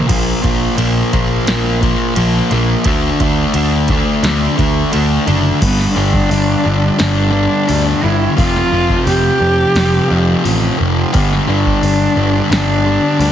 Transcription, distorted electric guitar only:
0.07 0.40 A#2 medium
0.07 0.41 F3 loud
0.07 0.41 A#3 loud
0.41 0.74 A#2 medium
0.41 0.76 F3 medium
0.41 0.77 A#3 medium
0.76 1.11 A#2 medium
0.76 1.11 F3 medium
0.76 1.12 A#3 medium
1.13 1.47 A#2 medium
1.13 1.46 F3 medium
1.13 1.47 A#3 loud
1.47 1.80 A#2 medium
1.47 1.81 F3 loud
1.47 1.82 A#3 loud
1.81 2.14 A#2 medium
1.81 2.15 F3 medium
1.81 2.16 A#3 loud
2.15 2.50 A#2 medium
2.15 2.50 F3 medium
2.15 2.51 A#3 loud
2.51 2.84 A#2 medium
2.51 2.84 F3 medium
2.51 2.84 A#3 loud
2.86 3.19 D3 loud
2.86 3.20 A3 medium
2.86 3.21 D4 medium
3.21 3.54 D3 medium
3.21 3.54 A3 medium
3.21 3.55 D4 medium
3.56 3.89 D3 medium
3.56 3.89 A3 medium
3.56 3.90 D4 loud
3.90 4.22 D3 medium
3.90 4.23 A3 loud
3.90 4.24 D4 medium
4.24 4.56 D3 loud
4.24 4.56 A3 medium
4.24 4.56 D4 loud
4.57 4.90 D3 medium
4.57 4.91 A3 medium
4.57 4.92 D4 medium
4.92 5.25 D3 medium
4.92 5.25 A3 loud
4.92 5.26 D4 loud
5.26 5.59 D3 medium
5.26 5.59 A3 medium
5.26 5.60 D4 loud
5.60 5.94 G2 medium
5.60 5.95 D3 loud
5.60 5.96 G3 loud
5.95 6.28 G2 medium
5.95 6.29 D3 medium
5.95 6.30 G3 medium
6.30 6.63 G2 medium
6.30 6.64 D3 medium
6.30 6.65 G3 medium
6.64 6.97 G2 loud
6.64 6.97 D3 loud
6.64 6.98 G3 loud
6.98 7.30 G2 medium
6.98 7.31 D3 medium
6.98 7.32 G3 medium
7.31 7.66 G2 loud
7.31 7.66 D3 loud
7.31 7.68 G3 loud
7.67 8.01 G2 medium
7.67 8.02 D3 medium
7.67 8.03 G3 loud
8.02 8.35 G2 medium
8.02 8.36 D3 medium
8.02 8.37 G3 loud
8.37 8.70 F2 loud
8.37 8.72 C3 loud
8.37 8.73 F3 loud
8.72 9.06 F2 medium
8.72 9.06 C3 medium
8.72 9.07 F3 medium
9.07 9.39 F2 medium
9.07 9.39 C3 medium
9.07 9.39 F3 medium
9.40 9.75 F2 loud
9.40 9.75 C3 loud
9.40 9.75 F3 loud
9.76 10.08 F2 medium
9.76 10.09 C3 medium
9.76 10.09 F3 medium
10.09 10.42 F2 loud
10.09 10.43 C3 loud
10.09 10.43 F3 loud
10.43 10.76 F2 medium
10.43 10.77 C3 medium
10.43 10.77 F3 loud
10.77 11.11 F2 medium
10.77 11.11 C3 medium
10.77 11.11 F3 medium
11.12 11.46 G2 loud
11.12 11.47 D3 loud
11.12 11.48 G3 loud
11.47 11.81 G2 medium
11.47 11.82 D3 loud
11.47 11.83 G3 loud
11.82 12.14 G2 medium
11.82 12.15 D3 medium
11.82 12.16 G3 loud
12.15 12.50 G2 medium
12.15 12.50 D3 medium
12.15 12.52 G3 loud
12.51 12.84 G2 medium
12.51 12.84 D3 medium
12.51 12.86 G3 medium
12.85 13.18 G2 loud
12.85 13.19 D3 loud
12.85 13.20 G3 loud
13.20 13.32 G2 medium
13.20 13.32 D3 medium
13.20 13.32 G3 loud

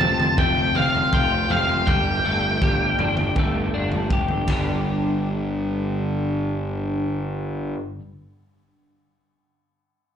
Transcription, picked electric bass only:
0.00 0.25 F1 medium
0.38 0.69 F1 medium
0.76 1.06 F1 medium
1.13 1.44 F1 medium
1.50 1.81 F1 medium
1.88 2.18 G1 medium
2.26 2.56 G1 medium
2.62 2.93 G1 medium
2.99 3.30 G1 medium
3.36 3.67 G1 medium
3.75 4.05 G1 medium
4.10 4.42 G1 medium
4.48 7.74 G1 medium

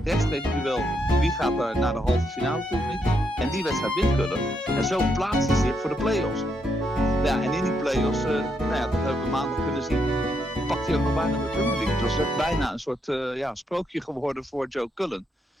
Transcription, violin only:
0.11 0.21 D#5 medium
0.20 0.46 F5 medium
0.44 0.53 D#5 medium
0.52 0.77 F#5 medium
0.76 1.10 G#5 medium
1.08 1.43 A5 loud
1.41 1.74 G#5 medium
2.07 2.16 E5 medium
2.15 2.41 F#5 medium
2.40 2.49 E5 medium
2.48 2.74 F#5 medium
2.72 3.03 G#5 medium
3.03 3.14 F#5 medium
3.13 3.39 G#5 medium
3.37 3.46 F#5 medium
3.45 3.72 A#5 loud
3.71 4.04 C6 loud
4.02 4.12 C#5 medium
4.11 4.36 D5 medium
4.35 4.68 C#5 medium
4.66 4.84 F5 loud
4.82 4.98 F#5 medium
4.98 5.09 F#5 loud
5.32 5.43 F#5 loud
5.49 5.60 F#5 loud
9.89 10.89 B5 medium
10.88 11.55 A5 medium
11.53 11.88 C#6 loud
11.86 12.65 B5 medium

